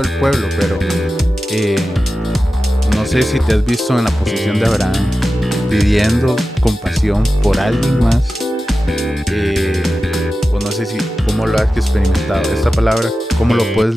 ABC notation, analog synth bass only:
X:1
M:4/4
L:1/16
Q:"Swing 16ths" 1/4=104
K:Em
V:1 name="Analog synth bass" clef=bass
z16 | D,, C,,3 z3 D,, z4 D,, z3 | z16 | A,,, G,,,3 z3 A,,, z4 A,,, z3 |
z16 | D,, C,,3 z3 D,, z4 D,, z3 |]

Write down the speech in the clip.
el pueblo, pero eh, no sé si te has visto en la posición de Abraham pidiendo compasión por alguien más, eh, o no sé si cómo lo has experimentado. Esta palabra, ¿cómo lo puedes